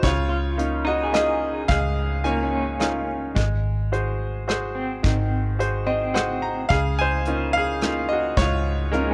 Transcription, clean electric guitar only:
0, 0, Header, 1, 2, 480
1, 0, Start_track
1, 0, Key_signature, -5, "major"
1, 0, Tempo, 556586
1, 25, Time_signature, 3, 2, 24, 8
1, 7879, End_track
2, 0, Start_track
2, 0, Title_t, "Clean electric guitar"
2, 0, Program_c, 0, 27
2, 0, Note_on_c, 0, 66, 48
2, 112, Note_off_c, 0, 66, 0
2, 253, Note_on_c, 0, 65, 45
2, 730, Note_on_c, 0, 63, 75
2, 888, Note_off_c, 0, 65, 0
2, 891, Note_on_c, 0, 68, 46
2, 1400, Note_off_c, 0, 63, 0
2, 1541, Note_off_c, 0, 68, 0
2, 1929, Note_on_c, 0, 58, 40
2, 2097, Note_on_c, 0, 61, 51
2, 2604, Note_off_c, 0, 58, 0
2, 2749, Note_off_c, 0, 61, 0
2, 4096, Note_on_c, 0, 60, 57
2, 4765, Note_off_c, 0, 60, 0
2, 5058, Note_on_c, 0, 60, 51
2, 5723, Note_off_c, 0, 60, 0
2, 7689, Note_on_c, 0, 56, 52
2, 7879, Note_off_c, 0, 56, 0
2, 7879, End_track
0, 0, End_of_file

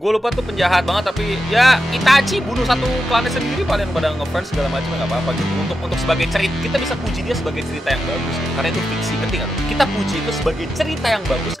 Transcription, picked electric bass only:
0, 0, Header, 1, 2, 480
1, 0, Start_track
1, 0, Key_signature, 1, "minor"
1, 0, Tempo, 840336
1, 190, Time_signature, 4, 2, 24, 8
1, 6592, End_track
2, 0, Start_track
2, 0, Title_t, "Picked electric bass"
2, 0, Program_c, 0, 34
2, 186, Note_on_c, 0, 28, 78
2, 335, Note_off_c, 0, 28, 0
2, 344, Note_on_c, 0, 28, 79
2, 570, Note_off_c, 0, 28, 0
2, 668, Note_on_c, 0, 28, 98
2, 1129, Note_off_c, 0, 28, 0
2, 1148, Note_on_c, 0, 31, 93
2, 1298, Note_off_c, 0, 31, 0
2, 1307, Note_on_c, 0, 28, 79
2, 1457, Note_off_c, 0, 28, 0
2, 1466, Note_on_c, 0, 36, 87
2, 1621, Note_off_c, 0, 36, 0
2, 1631, Note_on_c, 0, 28, 93
2, 1927, Note_off_c, 0, 28, 0
2, 1950, Note_on_c, 0, 38, 84
2, 2026, Note_off_c, 0, 38, 0
2, 2029, Note_on_c, 0, 28, 77
2, 2108, Note_off_c, 0, 28, 0
2, 2112, Note_on_c, 0, 28, 83
2, 2261, Note_off_c, 0, 28, 0
2, 2268, Note_on_c, 0, 28, 78
2, 2494, Note_off_c, 0, 28, 0
2, 2594, Note_on_c, 0, 28, 97
2, 3052, Note_off_c, 0, 28, 0
2, 3077, Note_on_c, 0, 31, 94
2, 3223, Note_off_c, 0, 31, 0
2, 3239, Note_on_c, 0, 28, 80
2, 3384, Note_off_c, 0, 28, 0
2, 3391, Note_on_c, 0, 36, 91
2, 3544, Note_off_c, 0, 36, 0
2, 3556, Note_on_c, 0, 28, 96
2, 3849, Note_off_c, 0, 28, 0
2, 3876, Note_on_c, 0, 38, 83
2, 3950, Note_off_c, 0, 38, 0
2, 3955, Note_on_c, 0, 28, 83
2, 4030, Note_off_c, 0, 28, 0
2, 4036, Note_on_c, 0, 28, 80
2, 4182, Note_off_c, 0, 28, 0
2, 4192, Note_on_c, 0, 28, 83
2, 4415, Note_off_c, 0, 28, 0
2, 4516, Note_on_c, 0, 28, 102
2, 4971, Note_off_c, 0, 28, 0
2, 4992, Note_on_c, 0, 33, 91
2, 5285, Note_off_c, 0, 33, 0
2, 5309, Note_on_c, 0, 30, 86
2, 5460, Note_off_c, 0, 30, 0
2, 5473, Note_on_c, 0, 38, 96
2, 5618, Note_off_c, 0, 38, 0
2, 5630, Note_on_c, 0, 31, 88
2, 5776, Note_off_c, 0, 31, 0
2, 5786, Note_on_c, 0, 38, 83
2, 5938, Note_off_c, 0, 38, 0
2, 5952, Note_on_c, 0, 28, 84
2, 6097, Note_off_c, 0, 28, 0
2, 6108, Note_on_c, 0, 28, 80
2, 6330, Note_off_c, 0, 28, 0
2, 6429, Note_on_c, 0, 28, 97
2, 6592, Note_off_c, 0, 28, 0
2, 6592, End_track
0, 0, End_of_file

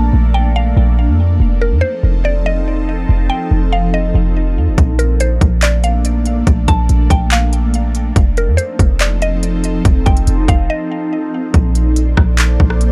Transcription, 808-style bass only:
0, 0, Header, 1, 2, 480
1, 0, Start_track
1, 0, Key_signature, -2, "major"
1, 0, Tempo, 422535
1, 1590, Time_signature, 4, 2, 24, 8
1, 14671, End_track
2, 0, Start_track
2, 0, Title_t, "808-style bass"
2, 0, Program_c, 0, 38
2, 0, Note_on_c, 0, 34, 112
2, 131, Note_off_c, 0, 34, 0
2, 149, Note_on_c, 0, 34, 101
2, 841, Note_off_c, 0, 34, 0
2, 870, Note_on_c, 0, 34, 107
2, 1231, Note_on_c, 0, 41, 98
2, 1248, Note_off_c, 0, 34, 0
2, 1573, Note_off_c, 0, 41, 0
2, 1590, Note_on_c, 0, 29, 103
2, 1950, Note_on_c, 0, 41, 101
2, 1967, Note_off_c, 0, 29, 0
2, 2064, Note_off_c, 0, 41, 0
2, 2311, Note_on_c, 0, 29, 103
2, 3465, Note_off_c, 0, 29, 0
2, 3511, Note_on_c, 0, 29, 107
2, 3741, Note_off_c, 0, 29, 0
2, 3989, Note_on_c, 0, 29, 105
2, 4681, Note_off_c, 0, 29, 0
2, 4709, Note_on_c, 0, 29, 106
2, 5190, Note_on_c, 0, 41, 94
2, 5207, Note_off_c, 0, 29, 0
2, 5310, Note_on_c, 0, 29, 97
2, 5327, Note_off_c, 0, 41, 0
2, 5424, Note_off_c, 0, 29, 0
2, 5429, Note_on_c, 0, 34, 107
2, 6121, Note_off_c, 0, 34, 0
2, 6148, Note_on_c, 0, 34, 103
2, 7304, Note_off_c, 0, 34, 0
2, 7349, Note_on_c, 0, 34, 109
2, 7581, Note_off_c, 0, 34, 0
2, 7592, Note_on_c, 0, 34, 107
2, 7822, Note_off_c, 0, 34, 0
2, 7831, Note_on_c, 0, 34, 100
2, 8061, Note_off_c, 0, 34, 0
2, 8069, Note_on_c, 0, 34, 100
2, 9224, Note_off_c, 0, 34, 0
2, 9270, Note_on_c, 0, 29, 98
2, 9631, Note_on_c, 0, 41, 101
2, 9648, Note_off_c, 0, 29, 0
2, 9745, Note_off_c, 0, 41, 0
2, 9988, Note_on_c, 0, 29, 106
2, 11144, Note_off_c, 0, 29, 0
2, 11190, Note_on_c, 0, 29, 105
2, 11421, Note_off_c, 0, 29, 0
2, 11432, Note_on_c, 0, 29, 104
2, 11662, Note_off_c, 0, 29, 0
2, 11671, Note_on_c, 0, 29, 104
2, 11902, Note_off_c, 0, 29, 0
2, 11909, Note_on_c, 0, 29, 106
2, 12140, Note_off_c, 0, 29, 0
2, 13111, Note_on_c, 0, 34, 108
2, 13802, Note_off_c, 0, 34, 0
2, 13829, Note_on_c, 0, 34, 102
2, 14291, Note_off_c, 0, 34, 0
2, 14313, Note_on_c, 0, 34, 108
2, 14671, Note_off_c, 0, 34, 0
2, 14671, End_track
0, 0, End_of_file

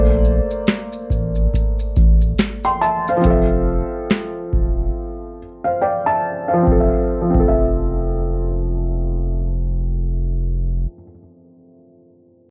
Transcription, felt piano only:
0, 0, Header, 1, 2, 480
1, 0, Start_track
1, 0, Key_signature, -1, "major"
1, 0, Tempo, 857143
1, 1814, Time_signature, 4, 2, 24, 8
1, 7001, End_track
2, 0, Start_track
2, 0, Title_t, "Felt piano"
2, 0, Program_c, 0, 0
2, 0, Note_on_c, 0, 57, 67
2, 0, Note_on_c, 0, 58, 68
2, 0, Note_on_c, 0, 72, 74
2, 0, Note_on_c, 0, 74, 75
2, 11, Control_c, 0, 64, 127
2, 1079, Note_off_c, 0, 72, 0
2, 1090, Note_off_c, 0, 74, 0
2, 1484, Note_on_c, 0, 84, 71
2, 1486, Note_on_c, 0, 79, 56
2, 1575, Note_off_c, 0, 84, 0
2, 1576, Note_off_c, 0, 79, 0
2, 1577, Note_on_c, 0, 81, 72
2, 1580, Note_on_c, 0, 76, 56
2, 1706, Note_off_c, 0, 81, 0
2, 1708, Note_off_c, 0, 76, 0
2, 1729, Note_on_c, 0, 77, 64
2, 1733, Note_on_c, 0, 72, 52
2, 1772, Note_off_c, 0, 58, 0
2, 1775, Note_on_c, 0, 53, 72
2, 1786, Note_off_c, 0, 57, 0
2, 1799, Note_on_c, 0, 60, 60
2, 1821, Control_c, 0, 64, 0
2, 1825, Note_on_c, 0, 69, 72
2, 1850, Note_on_c, 0, 76, 82
2, 1901, Control_c, 0, 64, 127
2, 1949, Note_off_c, 0, 77, 0
2, 1951, Note_off_c, 0, 72, 0
2, 3009, Note_off_c, 0, 76, 0
2, 3159, Note_on_c, 0, 77, 59
2, 3163, Note_on_c, 0, 72, 43
2, 3252, Note_off_c, 0, 77, 0
2, 3255, Note_off_c, 0, 72, 0
2, 3256, Note_on_c, 0, 79, 64
2, 3259, Note_on_c, 0, 74, 54
2, 3386, Note_off_c, 0, 79, 0
2, 3387, Note_off_c, 0, 74, 0
2, 3394, Note_on_c, 0, 81, 76
2, 3398, Note_on_c, 0, 76, 55
2, 3621, Note_off_c, 0, 81, 0
2, 3623, Note_off_c, 0, 76, 0
2, 3629, Note_on_c, 0, 77, 53
2, 3632, Note_on_c, 0, 72, 42
2, 3650, Note_off_c, 0, 53, 0
2, 3658, Note_on_c, 0, 53, 80
2, 3701, Note_off_c, 0, 60, 0
2, 3709, Note_on_c, 0, 60, 66
2, 3717, Note_off_c, 0, 69, 0
2, 3742, Control_c, 0, 64, 0
2, 3760, Note_on_c, 0, 69, 68
2, 3809, Note_on_c, 0, 76, 74
2, 3841, Note_off_c, 0, 53, 0
2, 3849, Control_c, 0, 64, 127
2, 3858, Note_off_c, 0, 77, 0
2, 3860, Note_off_c, 0, 72, 0
2, 3868, Note_off_c, 0, 60, 0
2, 3895, Note_off_c, 0, 69, 0
2, 3921, Note_off_c, 0, 76, 0
2, 4040, Note_on_c, 0, 53, 70
2, 4089, Note_on_c, 0, 60, 62
2, 4141, Note_on_c, 0, 69, 63
2, 4189, Note_on_c, 0, 76, 84
2, 6121, Note_off_c, 0, 53, 0
2, 6169, Note_off_c, 0, 60, 0
2, 6222, Note_off_c, 0, 69, 0
2, 6269, Note_off_c, 0, 76, 0
2, 7001, End_track
0, 0, End_of_file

